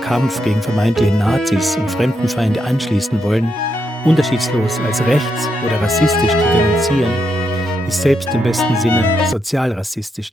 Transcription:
Already playing: viola C#4
0.04 cello B2, violin A#4 E5
0.34 cello B2, violin B4 D#5
0.65 cello B2, violin B4 D#5
0.95 cello E2, viola G#4, violin B4 E5
1.25 cello E2, viola E4, violin B4 E5
1.56 cello F#2, viola D#4, violin A#4 E5
1.86 cello F#2, viola C#4, violin A#4 E5
2.18 cello B2, viola B3, violin B4 D#5
2.49 cello B2, violin B4 D#5
2.80 cello B2, violin B4 D#5
3.11 cello B2, violin B4 D#5
3.41 cello B2, violin F#4 G#5
3.57 violin D#4
3.72 violin F#4 F#5
3.88 violin D#4
4.03 violin F#4, viola F#4
4.18 violin D#4 E5
4.34 violin F#4 D#5
4.48 violin D#4 B4
4.62 violin F#4 C#5, viola G#4
4.77 violin E4
4.92 violin F#4, viola F#4
5.08 violin E4
5.23 violin F#4
5.37 violin D#4
5.53 violin F#4
5.67 violin D#4 D#5
5.82 cello E2, viola G#4, violin G#4 E5
6.13 violin G#5
6.28 violin E5
6.41 violin A#4 F#5
6.59 violin D#5
6.73 violin E5
6.90 violin C#5
7.04 cello F#2, viola F#4, violin B4 D#5
7.66 violin A#4
7.97 violin C#5
8.27 cello B2, viola D#4, violin G#5
8.58 violin D#4 F#5
8.74 violin G#5
8.88 cello F#2, violin F#5
9.03 violin E5
9.17 violin D#4 D#5

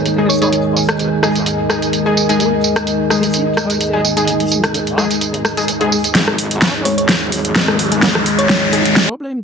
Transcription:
Already playing: analog synth pad D#3 G#3 G#4 A#4, ambient pad D#4 G#4 D#5 G#5
0.06 closed hi-hat, tambourine
0.18 synth stab G#3 D#4 G#4
0.29 synth pluck C#5, tambourine
0.42 synth stab G#3 D#4 G#4, synth pluck C#5, closed hi-hat, tambourine
0.53 closed hi-hat, tambourine
0.77 tambourine
0.89 cross-stick, closed hi-hat, tambourine
0.99 closed hi-hat, tambourine
1.23 synth stab G#3 D#4 G#4, cross-stick, tambourine
1.36 closed hi-hat, tambourine
1.46 closed hi-hat, tambourine
1.70 synth stab G#3 D#4 G#4, cross-stick, tambourine
1.82 closed hi-hat, tambourine
1.93 closed hi-hat, tambourine
2.06 synth stab G#3 D#4 G#4
2.17 tambourine
2.29 synth stab G#3 D#4 G#4, closed hi-hat, tambourine
2.40 closed hi-hat, tambourine
2.64 tambourine
2.76 cross-stick, closed hi-hat, tambourine
2.87 closed hi-hat, tambourine
3.10 synth stab G#3 D#4 G#4, cross-stick, tambourine
3.23 closed hi-hat, tambourine
3.34 closed hi-hat, tambourine
3.57 cross-stick, tambourine
3.70 closed hi-hat, tambourine
3.81 closed hi-hat, tambourine
3.93 synth stab G#3 D#4 G#4
4.05 tambourine
4.17 synth stab G#3 D#4 G#4, closed hi-hat, tambourine
4.28 closed hi-hat, tambourine
4.40 closed hi-hat
4.52 tambourine
4.64 cross-stick, closed hi-hat, tambourine
4.74 closed hi-hat, tambourine
4.87 closed hi-hat
4.98 synth stab G#3 D#4 G#4, cross-stick, tambourine
5.11 closed hi-hat, tambourine
5.21 closed hi-hat, tambourine
5.34 closed hi-hat
5.45 cross-stick, tambourine
5.57 synth stab G#3 D#4 G#4, closed hi-hat, tambourine
5.68 closed hi-hat, tambourine
5.81 synth stab G#3 D#4 G#4, closed hi-hat
5.92 tambourine
6.04 closed hi-hat, tambourine
6.15 wobble bass G#1, analog synth pad D#3 G#3 G#4 D#5, snare, closed hi-hat, riser
6.28 wobble bass G#1, cross-stick
6.38 open hi-hat
6.51 closed hi-hat
6.62 snare, closed hi-hat
6.74 wobble bass G#1
6.85 synth stab G#3 D#4 G#4, synth pluck C#5, open hi-hat
6.98 wobble bass G#1, synth pluck C#5, closed hi-hat
7.09 snare, closed hi-hat
7.32 wobble bass G#1, open hi-hat
7.45 closed hi-hat
7.56 snare, closed hi-hat
7.68 wobble bass G#1, synth stab G#3 D#4 G#4, cross-stick
7.79 open hi-hat
7.92 wobble bass G#1, synth stab G#3 D#4 G#4, closed hi-hat
8.02 snare, closed hi-hat
8.15 cross-stick
8.26 open hi-hat
8.39 wobble bass G#1, synth pluck C#5, closed hi-hat
8.49 wobble bass G#1, snare, closed hi-hat
8.73 synth stab G#3 D#4 G#4, open hi-hat
8.85 wobble bass G#1, closed hi-hat
8.96 snare, closed hi-hat

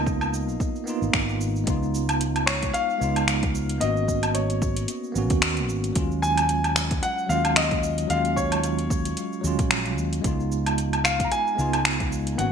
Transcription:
Already playing: fretless electric bass C#2, tine electric piano A#3 B3 D#4 F4, grand piano D#5
0.07 kick, cabasa
0.21 cabasa, low woodblock
0.34 cabasa
0.49 cabasa
0.60 kick, cabasa
0.76 cabasa
0.84 tine electric piano A#3 B3 D#4, cabasa
0.90 tine electric piano F4
1.02 fretless electric bass G#1, cabasa
1.13 fretless electric bass G#1, finger snap, kick, cabasa
1.29 cabasa
1.41 cabasa
1.56 cabasa
1.64 fretless electric bass C#2, tine electric piano G#3 B3, kick, closed hi-hat, cabasa
1.68 tine electric piano D#4 F4
1.83 cabasa
1.94 cabasa
2.09 closed hi-hat, cabasa, low woodblock
2.21 closed hi-hat, cabasa
2.36 closed hi-hat, cabasa, low woodblock
2.46 grand piano C#5, finger snap, cabasa
2.63 kick, closed hi-hat, cabasa
2.74 grand piano F5, closed hi-hat, cabasa
2.90 cabasa
2.98 fretless electric bass C#2, tine electric piano G#3 B3 D#4, cabasa
3.04 tine electric piano F4
3.16 closed hi-hat, cabasa, low woodblock
3.28 finger snap, closed hi-hat, cabasa
3.43 kick, closed hi-hat, cabasa
3.55 cabasa
3.69 closed hi-hat, cabasa
3.78 fretless electric bass G#1, tine electric piano A#3 B3 C#4, grand piano D#5, closed hi-hat, cabasa
3.84 tine electric piano F#4
3.97 cabasa
4.08 kick, cabasa
4.23 closed hi-hat, cabasa, low woodblock
4.34 grand piano C#5, closed hi-hat, cabasa
4.50 closed hi-hat, cabasa
4.62 kick, cabasa
4.76 closed hi-hat, cabasa
4.88 closed hi-hat, cabasa
5.04 cabasa
5.12 fretless electric bass G#1, tine electric piano A#3 B3 C#4, cabasa
5.18 tine electric piano F#4
5.30 fretless electric bass D#2, kick, closed hi-hat, cabasa
5.42 finger snap, closed hi-hat, cabasa
5.57 closed hi-hat, cabasa
5.69 fretless electric bass G#1, cabasa
5.84 closed hi-hat, cabasa
5.93 fretless electric bass D#2, tine electric piano F#3 G#3 C#4, kick, closed hi-hat, cabasa
5.98 tine electric piano F4
6.11 cabasa
6.22 grand piano G#5, cabasa
6.37 closed hi-hat, cabasa, low woodblock
6.49 closed hi-hat, cabasa
6.64 closed hi-hat, cabasa, low woodblock
6.76 finger snap, cabasa
6.91 kick, closed hi-hat, cabasa
7.03 grand piano F#5, closed hi-hat, cabasa
7.18 cabasa
7.26 fretless electric bass D#2, tine electric piano F#3 G#3 C#4, grand piano F5, cabasa
7.32 tine electric piano F4
7.45 closed hi-hat, cabasa, low woodblock
7.56 grand piano D#5, finger snap, closed hi-hat, cabasa
7.71 kick, closed hi-hat, cabasa
7.83 cabasa
7.98 closed hi-hat, cabasa
8.07 fretless electric bass D#2, tine electric piano F#3 G#3 C#4, grand piano F5, closed hi-hat, cabasa
8.13 tine electric piano F4
8.25 closed hi-hat, cabasa
8.36 grand piano C#5, kick, cabasa
8.52 closed hi-hat, cabasa, low woodblock
8.64 closed hi-hat, cabasa
8.79 closed hi-hat, cabasa
8.90 kick, cabasa
9.05 closed hi-hat, cabasa
9.17 closed hi-hat, cabasa
9.33 cabasa
9.41 fretless electric bass D#2, tine electric piano F#3 G#3 C#4, cabasa
9.47 tine electric piano F4
9.59 fretless electric bass A#1, kick, closed hi-hat, cabasa
9.71 finger snap, closed hi-hat, cabasa
9.86 closed hi-hat, cabasa
9.98 fretless electric bass D#2, cabasa
10.13 closed hi-hat, cabasa
10.22 fretless electric bass C#2, tine electric piano G#3 B3 D#4, kick, closed hi-hat, cabasa
10.27 tine electric piano F4
10.40 cabasa
10.52 cabasa
10.66 closed hi-hat, cabasa, low woodblock
10.78 closed hi-hat, cabasa
10.93 closed hi-hat, cabasa, low woodblock
11.04 grand piano F5, finger snap, cabasa
11.20 kick, closed hi-hat, cabasa
11.25 grand piano A#5
11.32 grand piano G#5, closed hi-hat, cabasa
11.47 cabasa
11.55 fretless electric bass C#2, tine electric piano G#3 B3 D#4, cabasa
11.61 tine electric piano F4
11.73 closed hi-hat, cabasa, low woodblock
11.85 finger snap, closed hi-hat, cabasa
12.00 kick, closed hi-hat, cabasa
12.12 cabasa
12.27 closed hi-hat, cabasa
12.35 fretless electric bass G#1, tine electric piano A#3 B3, grand piano F#5, closed hi-hat, cabasa
12.39 tine electric piano C#4 F#4

